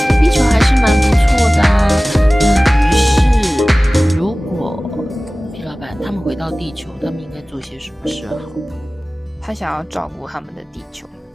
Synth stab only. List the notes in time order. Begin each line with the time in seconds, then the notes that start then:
0.10 D#4 G#4 C5
0.35 D#4 G#4 C5
0.86 D#4 G#4 C5
1.89 D#4 G#4 C5
2.15 D#4 G#4 C5
2.40 D#4 G#4 F5
2.91 D#4 G#4 A#4
3.58 D#4 G#4 C5
3.94 D#4 G#4 C5
4.20 D#4 A#4 C5 D5
4.45 D#4 A#4 C5 D5
4.96 D#4 A#4 C5 D5
5.99 D#4 A#4 C5 D5
6.25 D#4 A#4 C5 D5
6.51 D#4 A#4 C5 F5
7.01 D#4 A#4 C5 D5
8.04 D#4 A#4 C5 D5
8.30 D#4 A#4 C5 D5
8.56 D#4 A#4 C5 D5